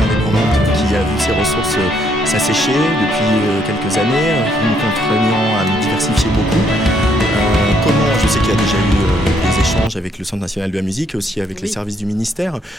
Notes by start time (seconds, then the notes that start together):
0.00 A1 A2 E3 A3 C5
0.16 A1 A2 E3 A4
0.33 A1 A2 E3 A3 F5, snare
0.51 C#2 A2 E3 D5, floor tom
0.67 D3 A3 D4 F#4
1.19 D3 A3 D4 E4 F#4 E5
1.39 F#4 F#5
1.71 D3 A3 D4 F#4 D5
1.90 F#4 F#5
2.06 D3 A3 D4 F#4
2.24 E4 E5
2.41 D4 D5
2.57 D3 A3 C#4 D4 F#4 C#5
2.74 D4 D5
3.08 D3 A3 D4 F#4 D5
3.41 D3 A3 D4 F#4
3.93 D3 A3 D4 F#4 F#5
4.12 E4 E5
4.45 D3 A3 D4 F#4 D5
4.63 C#4 C#5
4.78 D3 A3 D4 F#4 D5
4.97 F#4 F#5
5.30 D3 A3 D4 F#4 A4 A5
5.82 D3 A3 D4 F#4
6.17 A1 A2 E3 A3 C#4 E4, kick, crash
6.34 A1, kick, crash
6.51 A1, snare, crash
6.68 A1 A2 E3 A3 C#4 E4 E5, crash
6.86 A1 F#4 F#5, kick, crash
7.03 C#2, kick, crash
7.19 A1 A2 E3 A3 C#4 E4 E5, snare, crash
7.37 E1 F#4 F#5, crash
7.54 A1 A2 E3 A3 C#4 E4 F#4 F#5, kick, crash
7.71 A1 E4 E5, kick, crash
7.88 A1 C#4 C#5, snare, crash
8.06 A2 E3 A3 B3 C#4 E4 B4, crash
8.23 A1 C#4 C#5, kick, crash
8.40 A1, kick, crash
8.57 A1 A2 E3 A3 C#4 E4 C#5, snare, crash
8.75 A1, crash
8.91 E1 E3 G3 B3 E4, kick, crash
9.09 E1, kick, crash
9.26 E1, snare, crash
9.42 E1 E3 G3 B3 E4 F#4 F#5, crash
9.60 E1 E4 E5, kick, crash
9.78 G1, kick, crash